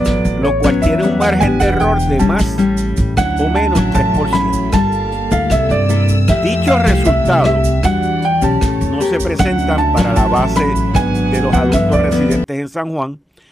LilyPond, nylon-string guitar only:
\new Staff \with { instrumentName = "Nylon-string guitar" } { \time 4/4 \key a \major \tempo 4 = 154 << { <fis b>4 r8 <fis b cis'>4 <fis b cis'>4 <b d' g'>8~ | <b d' g'>4. <g cis' e'>4 <g cis' e'>4. | \key d \major <fis cis' e'>4 r8 <fis cis' e'>4. <fis cis' e'>4 | <bes f' a'>4 r8 <bes e' a'>4. <bes e' a'>8 r8 |
<a e' g'>4 r8 <a e' g'>4. <a e' g'>8 r8 | <g d' fis'>4 r8 <cis' g'>4. <cis' g' bes'>4 | <fis cis' e'>4 r8 <fis cis' e'>4. <fis cis' e'>4 | <fis b d'>4. <f b e'>4. <f b e'>4 | } \\ { a,2 e2 | e2 a,2 | d2 a,2 | g2 c2 |
f2 c2 | e2 a2 | d2 a,2 | gis,2 g,2 | } >> }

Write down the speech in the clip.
lo cual tiene un margen de error de más o menos 3%. Dichos resultados no se presentan para la base de los adultos residentes en San Juan,